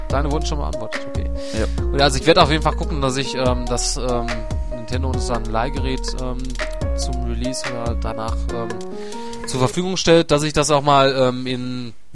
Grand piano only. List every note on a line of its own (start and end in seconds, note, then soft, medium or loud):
0.10 0.28 C#4 medium
0.10 0.27 C#5 loud
0.30 0.48 F4 medium
0.30 0.48 F5 medium
0.73 0.91 D#4 medium
0.73 0.90 D#5 medium
0.94 1.34 C#4 medium
0.94 1.33 C#5 loud
1.35 1.75 C#4 medium
1.35 1.75 C#5 medium
1.78 1.95 F3 medium
1.78 1.95 F4 loud
1.98 2.16 F#3 medium
1.98 2.16 F#4 medium
2.20 2.37 G#3 medium
2.20 2.37 G#4 medium
2.40 2.81 A#3 medium
2.40 2.80 A#4 medium
2.83 3.23 G#3 medium
2.83 3.22 G#4 medium
3.24 3.42 A#3 medium
3.24 3.42 A#4 medium
3.46 3.63 D#4 medium
3.46 3.63 D#5 medium
3.67 3.84 F#4 medium
3.67 3.84 F#5 medium
4.09 4.26 F4 medium
4.09 4.26 F5 medium
4.30 4.70 D#4 medium
4.30 4.69 D#5 medium
4.71 5.11 D#4 medium
4.71 5.11 D#5 medium
5.14 5.31 F#3 medium
5.14 5.31 F#4 loud
5.34 5.52 G#3 medium
5.34 5.51 G#4 medium
5.55 5.73 A#3 medium
5.55 5.73 A#4 medium
5.77 6.57 A#3 medium
5.77 6.56 A#4 medium
6.60 6.78 D#4 medium
6.60 6.77 D#5 medium
6.82 6.99 C#4 medium
6.82 6.99 C#5 loud
7.02 7.20 F4 medium
7.02 7.19 F5 medium
7.45 7.62 D#4 medium
7.45 7.62 D#5 medium
7.65 8.05 C#4 medium
7.65 8.05 C#5 loud
8.06 8.47 C#4 medium
8.06 8.46 C#5 medium
8.49 8.67 F3 medium
8.49 8.66 F4 loud
8.70 8.87 F#3 medium
8.70 8.87 F#4 medium
8.91 9.09 G#3 medium
8.91 9.08 G#4 medium
9.12 9.52 A#3 medium
9.12 9.52 A#4 medium
9.54 9.72 G#3 medium
9.54 9.72 G#4 medium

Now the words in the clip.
Deine wurden schon beantwortet, okay. Ja. Und also ich werde auf jeden Fall gucken, dass ich ähm, das ähm, Nintendo uns dann ein Leihgerät ähm, zum Release oder danach ähm, zur Verfügung stellt, dass ich das auch mal ähm, in